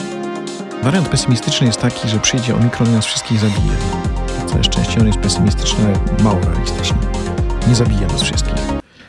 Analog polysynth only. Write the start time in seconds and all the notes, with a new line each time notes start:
Already playing: F4
0.71 D#4
1.66 C4
3.57 G4
4.52 F4
5.47 G4
7.38 F4
8.33 D#4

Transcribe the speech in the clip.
Wariant pesymistyczny jest taki, że przyjdzie omikron i nas wszystkich zabije. Na całe szczęście on jest pesymistyczny, ale mało realistyczny. Nie zabije nas wszystkich.